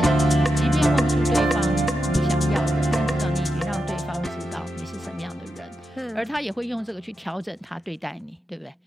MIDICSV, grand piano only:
0, 0, Header, 1, 2, 480
1, 0, Start_track
1, 0, Key_signature, -1, "minor"
1, 0, Tempo, 526316
1, 35, Time_signature, 4, 2, 24, 8
1, 7652, End_track
2, 0, Start_track
2, 0, Title_t, "Grand piano"
2, 0, Program_c, 0, 0
2, 0, Control_c, 0, 64, 127
2, 0, Note_on_c, 0, 81, 64
2, 25, Note_on_c, 0, 50, 105
2, 33, Note_on_c, 0, 62, 99
2, 41, Note_on_c, 0, 65, 99
2, 45, Control_c, 0, 64, 0
2, 50, Note_on_c, 0, 72, 99
2, 59, Note_on_c, 0, 76, 115
2, 166, Note_off_c, 0, 81, 0
2, 192, Control_c, 0, 64, 127
2, 621, Note_off_c, 0, 50, 0
2, 625, Note_off_c, 0, 62, 0
2, 629, Note_off_c, 0, 65, 0
2, 634, Note_off_c, 0, 72, 0
2, 638, Note_off_c, 0, 76, 0
2, 744, Note_on_c, 0, 50, 88
2, 752, Note_on_c, 0, 62, 75
2, 761, Note_on_c, 0, 65, 76
2, 769, Note_on_c, 0, 72, 73
2, 778, Note_on_c, 0, 76, 91
2, 1149, Note_off_c, 0, 50, 0
2, 1153, Note_off_c, 0, 62, 0
2, 1157, Note_off_c, 0, 65, 0
2, 1161, Note_off_c, 0, 72, 0
2, 1166, Note_off_c, 0, 76, 0
2, 1224, Note_on_c, 0, 50, 83
2, 1232, Note_on_c, 0, 62, 76
2, 1241, Note_on_c, 0, 65, 78
2, 1250, Note_on_c, 0, 72, 76
2, 1258, Note_on_c, 0, 74, 93
2, 2005, Note_off_c, 0, 50, 0
2, 2009, Note_off_c, 0, 62, 0
2, 2013, Note_off_c, 0, 65, 0
2, 2018, Note_off_c, 0, 72, 0
2, 2022, Note_off_c, 0, 74, 0
2, 2321, Note_on_c, 0, 50, 84
2, 2330, Note_on_c, 0, 62, 78
2, 2338, Note_on_c, 0, 65, 76
2, 2347, Note_on_c, 0, 72, 73
2, 2355, Note_on_c, 0, 76, 95
2, 2608, Note_off_c, 0, 50, 0
2, 2612, Note_off_c, 0, 62, 0
2, 2616, Note_off_c, 0, 65, 0
2, 2621, Note_off_c, 0, 72, 0
2, 2625, Note_off_c, 0, 76, 0
2, 2662, Note_on_c, 0, 50, 83
2, 2671, Note_on_c, 0, 62, 78
2, 2678, Note_on_c, 0, 65, 74
2, 2687, Note_on_c, 0, 72, 79
2, 2696, Note_on_c, 0, 76, 93
2, 3161, Note_off_c, 0, 72, 0
2, 3165, Note_off_c, 0, 76, 0
2, 3299, Note_on_c, 0, 77, 63
2, 3304, Note_on_c, 0, 72, 55
2, 3392, Note_off_c, 0, 77, 0
2, 3395, Note_off_c, 0, 72, 0
2, 3399, Note_on_c, 0, 79, 71
2, 3404, Note_on_c, 0, 74, 58
2, 3444, Note_off_c, 0, 50, 0
2, 3448, Note_off_c, 0, 62, 0
2, 3452, Note_off_c, 0, 65, 0
2, 3529, Note_off_c, 0, 79, 0
2, 3532, Note_off_c, 0, 74, 0
2, 3539, Note_on_c, 0, 81, 72
2, 3544, Note_on_c, 0, 76, 62
2, 3764, Note_off_c, 0, 81, 0
2, 3767, Note_off_c, 0, 76, 0
2, 3779, Note_on_c, 0, 77, 62
2, 3783, Note_on_c, 0, 72, 54
2, 3862, Note_on_c, 0, 53, 106
2, 3870, Note_on_c, 0, 60, 97
2, 3879, Note_on_c, 0, 67, 100
2, 3886, Control_c, 0, 64, 0
2, 3888, Note_on_c, 0, 69, 100
2, 3896, Note_on_c, 0, 76, 124
2, 4004, Note_off_c, 0, 77, 0
2, 4007, Note_off_c, 0, 72, 0
2, 4033, Control_c, 0, 64, 127
2, 4460, Note_off_c, 0, 53, 0
2, 4464, Note_off_c, 0, 60, 0
2, 4468, Note_off_c, 0, 67, 0
2, 4473, Note_off_c, 0, 69, 0
2, 4477, Note_off_c, 0, 76, 0
2, 4583, Note_on_c, 0, 53, 80
2, 4591, Note_on_c, 0, 60, 74
2, 4600, Note_on_c, 0, 67, 77
2, 4608, Note_on_c, 0, 69, 78
2, 4616, Note_on_c, 0, 76, 90
2, 4988, Note_off_c, 0, 53, 0
2, 4992, Note_off_c, 0, 60, 0
2, 4996, Note_off_c, 0, 67, 0
2, 5001, Note_off_c, 0, 69, 0
2, 5005, Note_off_c, 0, 76, 0
2, 5061, Note_on_c, 0, 53, 85
2, 5070, Note_on_c, 0, 60, 77
2, 5078, Note_on_c, 0, 67, 80
2, 5086, Note_on_c, 0, 69, 77
2, 5095, Note_on_c, 0, 77, 92
2, 5844, Note_off_c, 0, 53, 0
2, 5848, Note_off_c, 0, 60, 0
2, 5852, Note_off_c, 0, 67, 0
2, 5856, Note_off_c, 0, 69, 0
2, 5861, Note_off_c, 0, 77, 0
2, 6160, Note_on_c, 0, 53, 84
2, 6168, Note_on_c, 0, 60, 75
2, 6177, Note_on_c, 0, 67, 78
2, 6186, Note_on_c, 0, 69, 75
2, 6194, Note_on_c, 0, 76, 90
2, 6447, Note_off_c, 0, 53, 0
2, 6451, Note_off_c, 0, 60, 0
2, 6456, Note_off_c, 0, 67, 0
2, 6460, Note_off_c, 0, 69, 0
2, 6464, Note_off_c, 0, 76, 0
2, 6501, Note_on_c, 0, 53, 80
2, 6510, Note_on_c, 0, 60, 76
2, 6518, Note_on_c, 0, 67, 78
2, 6527, Note_on_c, 0, 69, 76
2, 6535, Note_on_c, 0, 76, 91
2, 7284, Note_off_c, 0, 53, 0
2, 7288, Note_off_c, 0, 60, 0
2, 7292, Note_off_c, 0, 67, 0
2, 7296, Note_off_c, 0, 69, 0
2, 7301, Note_off_c, 0, 76, 0
2, 7652, End_track
0, 0, End_of_file